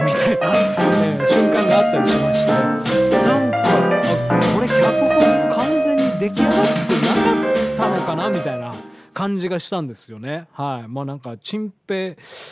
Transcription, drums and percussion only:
0.14 brush sweep soft
0.14 snare soft
0.53 snare medium
0.53 hi-hat pedal medium
0.79 snare soft
0.91 snare soft
1.30 brush sweep soft
1.30 snare soft
1.55 snare medium
1.69 snare soft
2.07 snare medium
2.07 hi-hat pedal soft
2.34 snare soft
2.46 brush sweep soft
2.46 snare soft
2.85 snare medium
2.85 hi-hat pedal medium
3.11 snare soft
3.23 snare soft
3.63 brush sweep soft
3.63 snare soft
4.03 snare soft
4.41 snare medium
4.41 hi-hat pedal medium
4.67 snare soft
4.81 brush sweep soft
4.81 snare soft
5.06 kick soft
5.19 snare medium
5.19 hi-hat pedal medium
5.58 snare soft
5.98 brush sweep soft
5.98 snare soft
6.36 hi-hat pedal medium
6.50 snare soft
6.63 snare medium
6.75 high tom medium
6.89 snare medium
7.02 snare medium
7.15 brush sweep soft
7.15 kick medium
7.15 snare soft
7.15 crash medium
7.55 snare medium
7.55 hi-hat pedal medium
7.80 snare soft
7.94 snare soft
8.33 brush sweep soft
8.33 snare soft
8.72 snare medium
8.72 hi-hat pedal medium
8.97 snare soft
9.11 snare soft

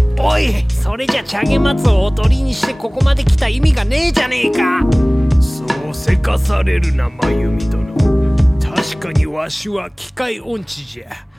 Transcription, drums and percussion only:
0.30 closed hi-hat medium
0.70 closed hi-hat medium
1.08 cross-stick loud
1.08 closed hi-hat medium
1.46 closed hi-hat medium
1.85 kick loud
1.85 closed hi-hat medium
2.23 kick loud
2.23 closed hi-hat medium
2.61 cross-stick loud
2.61 closed hi-hat medium
3.00 kick loud
3.00 closed hi-hat medium
3.27 kick medium
3.38 closed hi-hat medium
3.63 kick medium
3.77 closed hi-hat medium
4.16 cross-stick loud
4.16 closed hi-hat medium
4.54 closed hi-hat medium
4.92 kick loud
4.92 closed hi-hat medium
5.31 kick loud
5.31 closed hi-hat medium
5.68 cross-stick loud
5.68 closed hi-hat medium
6.08 kick loud
6.08 cross-stick soft
6.08 closed hi-hat medium
6.45 closed hi-hat medium
6.84 closed hi-hat medium
7.22 cross-stick loud
7.22 closed hi-hat medium
7.60 closed hi-hat medium
7.99 kick loud
7.99 closed hi-hat medium
8.38 kick loud
8.38 closed hi-hat medium
8.76 cross-stick loud
8.76 closed hi-hat medium
9.15 kick loud
9.15 closed hi-hat medium

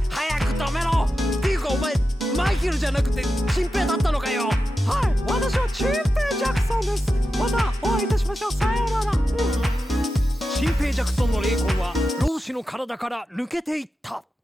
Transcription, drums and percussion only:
0.04 cabasa soft
0.16 open hi-hat loud
0.30 closed hi-hat medium
0.30 cabasa medium
0.41 kick loud
0.41 clap loud
0.41 closed hi-hat medium
0.41 cabasa medium
0.56 cabasa soft
0.67 open hi-hat loud
0.81 closed hi-hat medium
0.81 cabasa medium
0.93 kick loud
0.93 closed hi-hat soft
0.93 cabasa medium
1.07 cabasa soft
1.18 open hi-hat loud
1.32 closed hi-hat medium
1.32 cabasa medium
1.43 kick loud
1.43 clap loud
1.43 closed hi-hat medium
1.43 cabasa medium
1.58 cabasa soft
1.69 open hi-hat loud
1.84 closed hi-hat medium
1.84 cabasa medium
1.95 kick loud
1.95 closed hi-hat soft
1.95 cabasa medium
2.09 cabasa soft
2.21 open hi-hat loud
2.35 closed hi-hat medium
2.35 cabasa medium
2.46 kick loud
2.46 clap loud
2.46 closed hi-hat soft
2.46 cabasa medium
2.61 cabasa soft
2.72 open hi-hat loud
2.86 closed hi-hat medium
2.86 cabasa medium
2.98 kick loud
2.98 closed hi-hat soft
2.98 cabasa medium
3.12 cabasa soft
3.23 open hi-hat loud
3.37 closed hi-hat medium
3.37 cabasa medium
3.48 kick loud
3.48 clap loud
3.48 closed hi-hat soft
3.48 cabasa medium
3.63 cabasa soft
3.75 open hi-hat loud
3.89 closed hi-hat medium
3.89 cabasa medium
4.00 kick loud
4.00 closed hi-hat soft
4.00 cabasa medium
4.14 cabasa soft
4.26 open hi-hat loud
4.40 closed hi-hat medium
4.40 cabasa medium
4.51 kick loud
4.51 clap loud
4.51 closed hi-hat soft
4.51 cabasa medium
4.66 cabasa soft
4.77 open hi-hat loud
4.91 closed hi-hat medium
4.91 cabasa medium
5.03 kick loud
5.03 closed hi-hat soft
5.03 cabasa medium
5.17 cabasa soft
5.28 open hi-hat loud
5.43 closed hi-hat medium
5.43 cabasa medium
5.54 kick loud
5.54 clap loud
5.54 closed hi-hat soft
5.54 cabasa medium
5.68 cabasa soft
5.80 open hi-hat loud
5.94 closed hi-hat medium
5.94 cabasa medium
6.05 kick loud
6.05 closed hi-hat soft
6.05 cabasa medium
6.20 cabasa soft
6.31 open hi-hat loud
6.45 closed hi-hat medium
6.45 cabasa medium
6.56 kick loud
6.56 clap loud
6.56 closed hi-hat soft
6.56 cabasa medium
6.71 cabasa soft
6.82 open hi-hat loud
6.96 closed hi-hat medium
6.96 cabasa medium
7.08 kick loud
7.08 closed hi-hat soft
7.08 cabasa medium
7.22 cabasa soft
7.33 open hi-hat loud
7.48 closed hi-hat medium
7.48 cabasa medium
7.59 kick medium
7.59 clap loud
7.59 closed hi-hat medium
7.59 cabasa medium
7.73 cabasa soft
7.85 open hi-hat loud
7.99 closed hi-hat medium
7.99 cabasa medium
8.10 kick loud
8.10 closed hi-hat soft
8.10 cabasa medium
8.25 cabasa soft
8.36 open hi-hat loud
8.50 closed hi-hat medium
8.50 cabasa medium
8.61 kick loud
8.61 clap loud
8.61 closed hi-hat soft
8.61 cabasa medium
8.76 cabasa soft
8.87 open hi-hat loud
9.02 closed hi-hat medium
9.02 cabasa medium
9.13 kick loud
9.13 closed hi-hat medium
9.13 cabasa medium
9.27 cabasa soft
9.39 open hi-hat loud
9.53 closed hi-hat medium
9.53 cabasa medium
9.64 kick loud
9.64 clap loud
9.64 closed hi-hat medium
9.64 cabasa medium
9.79 cabasa soft
9.90 open hi-hat loud
10.04 closed hi-hat medium
10.04 cabasa medium
10.16 kick loud
10.16 closed hi-hat medium
10.16 cabasa medium
10.30 cabasa soft
10.41 open hi-hat loud
10.55 closed hi-hat medium
10.55 cabasa medium
10.66 kick loud
10.66 clap loud
10.66 closed hi-hat medium
10.66 cabasa medium
10.81 cabasa soft
10.92 open hi-hat medium
11.07 closed hi-hat medium
11.07 cabasa medium
11.18 kick loud
11.18 closed hi-hat medium
11.18 cabasa medium
11.32 cabasa soft
11.44 open hi-hat loud
11.58 closed hi-hat medium
11.58 cabasa medium
11.69 kick medium
11.69 clap loud
11.69 closed hi-hat medium
11.69 cabasa medium
11.84 cabasa soft
11.95 open hi-hat loud
12.09 closed hi-hat medium
12.09 cabasa medium
12.21 kick loud
12.21 closed hi-hat medium
12.21 cabasa medium

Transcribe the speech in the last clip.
早く止めろ。っていうかお前、マイケルじゃなくて、チンペイだったのかよ。はい、私はチンペイ・ジャクソンです。またお会いいたしましょう。さようなら、チンペイ・ジャクソンの霊魂は、老子の体から抜けていった。